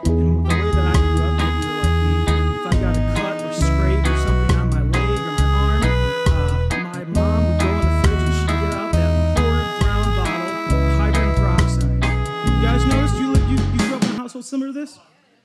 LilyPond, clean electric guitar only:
\new Staff \with { instrumentName = "Clean electric guitar" } { \time 4/4 \key e \major \tempo 4 = 68 r8 <gis b dis' gis'>8 r8 <gis b dis' gis'>8 r8 <gis b dis' gis'>8 r8 <gis b dis' gis'>8 | r8 <e b dis' gis'>8 r8 <e b dis' gis'>8 r8 <e b dis' gis'>8 r8 <e b dis' gis'>8 | r8 <gis b dis' gis'>8 r8 <gis b dis' gis'>8 r8 <gis b dis' gis'>8 r8 <gis b dis' gis'>8 | r8 <e b dis' gis'>8 r8 <e b dis' gis'>8 r8 <dis a cis' gis'>8 r8 <dis a cis' gis'>8 | }